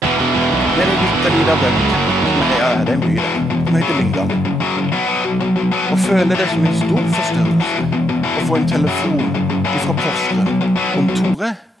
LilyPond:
<<
  \new Staff \with { instrumentName = "Distorted electric guitar" } { \clef bass \time 4/4 \key fis \dorian \tempo 4 = 190 <e, b, e>8 <e, b, e>8 <e, b, e>8 <e, b, e>8 <e, b, e>8 <e, b, e>8 <e, b, e>8 <e, b, e>8 | <fis, cis fis>8 <fis, cis fis>8 <fis, cis fis>8 <fis, cis fis>8 <fis, cis fis>8 <fis, cis fis>8 <fis, cis fis>8 <e, b, e>8 | <e, b, e>8 <e, b,>8 <e, b,>8 <e, b,>8 <e, b, e>8 <e, b,>8 <e, b,>8 <e, b,>8 | <fis, cis fis>8 <fis, cis>8 <fis, cis>8 <fis, cis>8 <fis, cis>8 <fis, cis fis>8 <fis, cis>8 <b, fis b>8 |
<b, fis b>8 <b, fis>8 <b, fis>8 <b, fis>8 <b, fis b>8 <b, fis>8 <b, fis>8 <b, fis>8 | <a, e a>8 <a, e>8 <a, e>8 <a, e>8 <a, e>8 <a, e a>8 <a, e>8 <a, e>8 | <e, b, e>8 <e, b,>8 <e, b,>8 <e, b,>8 <e, b, e>8 <e, b,>8 <e, b,>8 <e, b,>8 | <fis, cis fis>8 <fis, cis>8 <fis, cis>8 <fis, cis>8 <fis, cis>8 <fis, cis fis>8 <fis, cis>8 <b, fis b>8 |
<b, fis b>8 <b, fis>8 <b, fis>8 <b, fis>8 <b, fis b>8 <b, fis>8 <b, fis>8 <b, fis>8 | }
  \new Staff \with { instrumentName = "Distorted electric guitar" } { \clef bass \time 4/4 \key fis \dorian <e, b, e>8 <e, b, e>8 <e, b, e>8 <e, b, e>8 <e, b, e>8 <e, b, e>8 <e, b, e>8 <e, b, e>8 | <fis, cis fis>8 <fis, cis fis>8 <fis, cis fis>8 <fis, cis fis>8 <fis, cis fis>8 <fis, cis fis>8 <fis, cis fis>8 <e, b, e>8 | r1 | r1 |
r1 | r1 | r1 | r1 |
r1 | }
  \new Staff \with { instrumentName = "Picked electric bass" } { \clef bass \time 4/4 \key fis \dorian e,,8 e,,8 e,,8 b,,8 e,,8 e,,8 a,,8 e,,8 | fis,,8 fis,,8 fis,,8 cis,8 fis,,8 fis,,8 dis,8 e,,8 | r1 | r1 |
r1 | r1 | r1 | r1 |
r1 | }
>>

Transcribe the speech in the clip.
nede i ei bitte lita bygd som er, ja, det er en by da, som heter Lyngdal, og føler det som en stor forstyrrelse å få en telefon fra Porsgrunn om Tore,